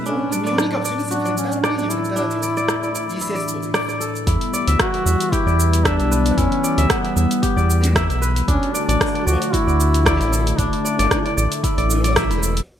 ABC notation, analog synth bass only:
X:1
M:4/4
L:1/16
Q:"Swing 16ths" 1/4=114
K:Em
V:1 name="Analog synth bass" clef=bass
z16 | z16 | E,, z2 D,, z2 E,, z2 E,,4 B,,,3 | E,, z2 D,, z2 E,, z2 E,,4 B,,,3 |
D,, z2 A,,, z2 D,, z2 D,,4 A,,,3 | A,,, z2 G,,, z2 A,,, z2 A,,,4 E,,,3 |]